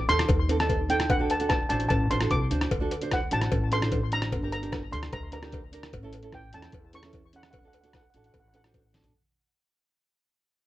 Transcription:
0.08 upright bass D#2, nylon-string guitar C4 D#4 A4, steel pan C6, closed hi-hat
0.19 cross-stick, closed hi-hat
0.29 upright bass D#2, kick, closed hi-hat, cowbell
0.49 nylon-string guitar C4 D#4 A4, closed hi-hat, cowbell
0.59 nylon-string guitar C4 D#4 A4, steel pan A5, cross-stick, closed hi-hat
0.69 kick, closed hi-hat, cowbell
0.89 nylon-string guitar C4 D#4 A4, steel pan G5, closed hi-hat
1.00 cross-stick, closed hi-hat
1.10 upright bass D2, steel pan F#5, kick, closed hi-hat, cowbell
1.19 nylon-string guitar D4 F#4 A4
1.30 steel pan A5, closed hi-hat, cowbell
1.40 nylon-string guitar D4 F#4 A4, closed hi-hat
1.49 steel pan A5, kick, cross-stick, closed hi-hat, cowbell
1.69 upright bass A1, nylon-string guitar D4 F#4 C5, steel pan A5, closed hi-hat
1.80 closed hi-hat
1.89 upright bass A1, steel pan A5, kick, closed hi-hat, cowbell
2.10 upright bass A1, nylon-string guitar D4 F#4 C5, steel pan C6, closed hi-hat, cowbell
2.20 nylon-string guitar D4 F#4 A4, cross-stick, closed hi-hat
2.31 upright bass C2, steel pan D6, kick, closed hi-hat, cowbell
2.50 upright bass D2, nylon-string guitar D4 F#4 C5, closed hi-hat
2.61 cross-stick, closed hi-hat
2.71 upright bass D2, kick, closed hi-hat, cowbell
2.80 nylon-string guitar D4 F#4 A4
2.91 closed hi-hat, cowbell
3.01 nylon-string guitar D4 F#4 C5, closed hi-hat
3.11 steel pan F#5, kick, cross-stick, closed hi-hat, cowbell
3.31 upright bass A1, nylon-string guitar D4 F#4 C5, steel pan A5, closed hi-hat
3.42 cross-stick, closed hi-hat
3.52 upright bass A1, kick, closed hi-hat, cowbell
3.71 nylon-string guitar D4 F#4 A4, steel pan C6, closed hi-hat, cowbell
3.81 nylon-string guitar D4 F#4 C5, cross-stick, closed hi-hat
3.92 kick, closed hi-hat, cowbell
4.12 nylon-string guitar D4 F#4 C5, steel pan A#5, closed hi-hat
4.22 cross-stick, closed hi-hat
4.32 upright bass G1, kick, closed hi-hat, cowbell
4.42 nylon-string guitar D4 G4 A#4
4.52 steel pan A#5, closed hi-hat, cowbell
4.62 nylon-string guitar D4 G4 A#4, closed hi-hat
4.72 kick, cross-stick, closed hi-hat, cowbell
4.91 upright bass D2, nylon-string guitar D4 G4 A4, steel pan C6, closed hi-hat
5.03 cross-stick, closed hi-hat
5.13 upright bass D2, steel pan A#5, kick, closed hi-hat, cowbell
5.32 nylon-string guitar D4 G4 A#4, steel pan A#5, closed hi-hat, cowbell
5.42 nylon-string guitar D4 G4 A#4, cross-stick, closed hi-hat
5.53 kick, closed hi-hat, cowbell
5.72 nylon-string guitar D4 G4 A#4, closed hi-hat
5.83 cross-stick, closed hi-hat
5.93 upright bass A1, kick, closed hi-hat, cowbell
6.03 nylon-string guitar C#4 E4 A4
6.13 closed hi-hat, cowbell
6.23 nylon-string guitar C#4 E4 A4, closed hi-hat
6.33 steel pan G5, kick, cross-stick, closed hi-hat, cowbell
6.53 upright bass E2, nylon-string guitar C#4 E4 A4, steel pan A5, closed hi-hat
6.62 cross-stick, closed hi-hat
6.72 upright bass E2, kick, closed hi-hat, cowbell
6.93 nylon-string guitar C#4 E4 A4, steel pan C#6, closed hi-hat, cowbell
7.03 nylon-string guitar C#4 E4 A4, cross-stick, closed hi-hat
7.13 kick, closed hi-hat, cowbell
7.33 nylon-string guitar C#4 E4 A4, steel pan F#5, closed hi-hat
7.43 cross-stick, closed hi-hat
7.51 upright bass D2, steel pan F#5, kick, closed hi-hat, cowbell
7.59 steel pan F#5
7.63 nylon-string guitar D4 F#4 A4
7.68 steel pan F#5
7.73 steel pan F#5, closed hi-hat, cowbell
7.81 nylon-string guitar D4 F#4 A4, steel pan F#5, closed hi-hat
7.88 steel pan F#5
7.93 steel pan F#5, kick, cross-stick, closed hi-hat, cowbell
8.03 steel pan F#5
8.10 steel pan F#5, closed hi-hat
8.14 upright bass A1, nylon-string guitar D4 F#4 A4, steel pan F#5
8.24 steel pan F#5, closed hi-hat
8.33 upright bass A1, steel pan F#5, kick, closed hi-hat, cowbell
8.40 steel pan F#5
8.48 steel pan F#5
8.53 nylon-string guitar D4 F#4 A4, steel pan F#5, closed hi-hat, cowbell
8.64 nylon-string guitar D4 F#4 C5, cross-stick, closed hi-hat
8.74 kick, closed hi-hat, cowbell
8.93 nylon-string guitar D4 F#4 A4, snare, closed hi-hat
9.04 closed hi-hat, floor tom

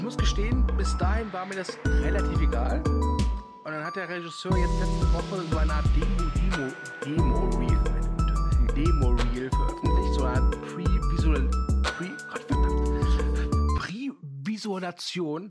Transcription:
Already playing: grand piano D3 B3 A4, noise sweep
0.19 808-style bass F#1, synth bell D6, kick, cross-stick, closed hi-hat
0.52 808-style bass B1, kick
0.69 cross-stick
0.85 synth bell E6, closed hi-hat
1.02 808-style bass C2
1.52 closed hi-hat
1.69 cross-stick
1.85 808-style bass B1, grand piano D3 B3 A4, synth bell F#6, kick, shaker
2.02 shaker
2.19 synth bell E6, closed hi-hat, shaker
2.35 808-style bass B1, synth bell D6, kick, shaker
2.52 cross-stick, shaker
2.69 shaker
2.85 808-style bass D2, grand piano D3 B3 A4, synth bell D6, cross-stick, closed hi-hat, shaker
3.02 synth bell B5, shaker
3.19 kick, snare
3.85 synth bell D6
4.50 808-style bass E1, grand piano E3 G3 F#4, synth bell B5, kick, crash, downlifter, shaker, maracas
4.55 grand piano B4
4.69 maracas, shaker
4.85 closed hi-hat, shaker, maracas
5.02 808-style bass F#1, synth bell E6, kick, shaker, maracas
5.19 cross-stick, maracas, shaker
5.35 maracas, shaker
5.52 808-style bass B1, synth bell E6, kick, cross-stick, closed hi-hat, shaker, maracas
5.69 synth bell D6, maracas, shaker
5.85 808-style bass E1, kick, maracas, shaker
6.02 cross-stick, maracas, shaker
6.19 synth bell E6, closed hi-hat, shaker
6.35 808-style bass F#1, maracas, shaker
6.52 synth bell F#6, clap, maracas, shaker
6.69 maracas, shaker
6.85 closed hi-hat, maracas, shaker
7.02 cross-stick, maracas, shaker
7.17 808-style bass E1, grand piano E3 G3 F#4, synth bell B5, kick, maracas, shaker
7.21 grand piano A4
7.35 maracas, shaker
7.52 closed hi-hat, maracas, shaker
7.68 808-style bass E1, synth bell E6, kick, maracas, shaker
7.85 cross-stick, maracas, shaker
8.02 maracas, shaker
8.19 808-style bass G1, synth bell E6, closed hi-hat, maracas, shaker
8.35 synth bell D6, maracas, shaker
8.52 808-style bass E1, kick, maracas, shaker
8.69 cross-stick, maracas, shaker
8.86 synth bell E6, kick, closed hi-hat, shaker
9.02 808-style bass E1, kick, maracas, shaker
9.19 cross-stick, clap, maracas, shaker
9.35 maracas, shaker
9.52 808-style bass F#1, synth bell B5, closed hi-hat, maracas, shaker
9.69 high timbale, maracas, shaker
9.83 808-style bass B1, grand piano D3 A3 F#4, synth bell B5, kick, maracas, shaker
9.88 grand piano B4
10.02 maracas, shaker
10.19 closed hi-hat, shaker, maracas
10.35 808-style bass B1, synth bell E6, kick, maracas, shaker
10.52 cross-stick, maracas, shaker
10.69 maracas, shaker
10.86 808-style bass F#1, synth bell E6, kick, cross-stick, closed hi-hat, shaker, maracas
11.02 synth bell D6, shaker, maracas
11.19 808-style bass B1, kick, maracas, shaker
11.35 cross-stick, maracas, shaker
11.52 synth bell E6, closed hi-hat, shaker
11.69 808-style bass C2, maracas, shaker
11.85 synth bell F#6, clap, maracas, shaker
12.02 maracas, shaker
12.19 closed hi-hat, maracas, shaker
12.36 cross-stick, maracas, shaker
12.50 808-style bass B1, grand piano D3 A3 F#4, synth bell B5, kick, shaker, maracas
12.54 grand piano A4
12.69 maracas, shaker
12.86 closed hi-hat, maracas, shaker
13.02 808-style bass B1, synth bell D6, kick, shaker, maracas
13.19 cross-stick, maracas, shaker
13.35 maracas, shaker
13.52 808-style bass D2, synth bell D6, closed hi-hat, shaker, maracas
13.69 synth bell C6, maracas, shaker

